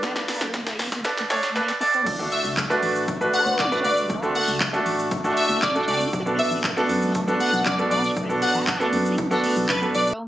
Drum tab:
CC |----------------|x---------------|----------------|----------------|
HH |-xox-xox-xox-xox|x-o-x-o-x-o-x-o-|x-o-x-o-x-o-x-o-|x-o---o-x-o-x-o-|
SH |xxxxxxxxxxxxxxxx|xxxxxxxxxxxxxxxx|xxxxxxxxxxxxxxxx|xxxxxxxxxxxxxxxx|
CP |----------------|----x-------x---|----x-------x---|----x-------x---|
SD |oooooooooooooo--|----------------|----------------|----------------|
BD |o---o---o-------|o---o---o---o---|o---o---o---o---|o---o---o---o---|

CC |----------------|
HH |x-o-x-o-x-o-x-o-|
SH |xxxxxxxxxxxxxxxx|
CP |----x-------x---|
SD |----------------|
BD |o---o---o---o---|